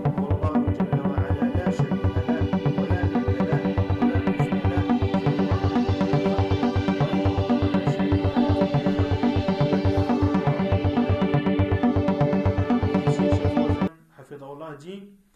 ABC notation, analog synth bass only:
X:1
M:4/4
L:1/16
Q:1/4=121
K:Gmix
V:1 name="Analog synth bass" clef=bass
D, G, G,, G,, B, G,, G, D, G, G,, G,, B, G,, G, D, G, | G,, G,, B, G,, G, D, G, G,, G,, B, G,, G, D, G, G,, G,, | B, G,, G, D, G, G,, G,, B, G,, G, D, G, G,, G,, B, G,, | G, D, G, G,, G,, B, G,, G, D, G, G,, G,, B, G,, G, D, |
G, G,, G,, B, G,, G, D, G, G,, G,, B, G,, G, D, G, G,, | G,, B, G,, G, D, G, G,, G,, B, G,, G, D, G, G,, G,, B, | G,, G, D, G, G,, G,, B, G,, G, D, G, G,, G,, B, G,, G, |]